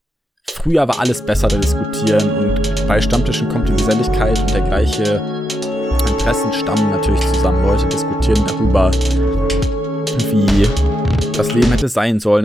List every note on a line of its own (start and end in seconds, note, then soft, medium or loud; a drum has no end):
0.48 5.01 D#3 medium
0.48 5.01 A3 medium
0.48 9.64 C#4 medium
0.48 2.74 G#4 medium
0.48 9.64 C#5 medium
0.48 closed hi-hat medium
0.93 closed hi-hat medium
1.05 closed hi-hat medium
1.34 1.55 F#1 medium
1.50 closed hi-hat medium
1.62 1.74 C#2 medium
1.62 closed hi-hat medium
2.07 closed hi-hat medium
2.20 closed hi-hat medium
2.48 3.28 F#1 medium
2.64 closed hi-hat medium
2.77 5.03 F#4 medium
2.77 closed hi-hat medium
3.13 closed hi-hat medium
3.34 closed hi-hat medium
3.62 3.84 F#1 loud
3.78 closed hi-hat medium
3.91 closed hi-hat medium
4.07 4.66 F#1 medium
4.36 closed hi-hat medium
4.48 closed hi-hat medium
4.64 4.73 D#1 medium
4.77 4.88 C#2 medium
4.93 closed hi-hat medium
5.05 9.58 D#3 medium
5.05 9.58 C#4 medium
5.05 9.58 A4 medium
5.05 closed hi-hat medium
5.50 closed hi-hat medium
5.62 closed hi-hat soft
5.91 6.12 B1 medium
6.07 closed hi-hat medium
6.20 6.31 F#1 loud
6.20 closed hi-hat medium
6.77 closed hi-hat medium
7.05 7.85 B1 medium
7.21 closed hi-hat medium
7.34 closed hi-hat soft
7.91 closed hi-hat soft
8.20 8.41 B1 loud
8.35 closed hi-hat medium
8.48 closed hi-hat medium
8.64 8.76 B1 medium
8.77 9.28 B1 loud
8.93 closed hi-hat medium
9.01 closed hi-hat soft
9.05 closed hi-hat soft
9.11 closed hi-hat soft
9.34 9.45 F#1 loud
9.50 9.59 F#1 medium
9.50 closed hi-hat medium
9.62 11.83 D#3 medium
9.62 11.83 A3 medium
9.62 11.83 G#4 medium
9.62 kick medium
9.62 closed hi-hat medium
10.07 closed hi-hat medium
10.20 closed hi-hat medium
10.48 10.69 F#1 loud
10.48 kick loud
10.48 snare loud
10.64 finger snap medium
10.64 closed hi-hat medium
10.77 10.88 C#2 medium
10.77 closed hi-hat medium
11.05 kick medium
11.08 kick medium
11.10 kick medium
11.13 kick medium
11.15 kick medium
11.18 kick loud
11.18 closed hi-hat medium
11.34 closed hi-hat medium
11.50 finger snap soft
11.62 11.83 F#1 medium
11.62 snare loud
11.78 closed hi-hat medium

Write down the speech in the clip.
Früher war alles besser da diskutieren und bei Stammtischen kommt die Geselligkeit und der gleiche Interessen stammen natürlich zusammen. Leute diskutieren darüber, wie das Leben hätte sein sollen.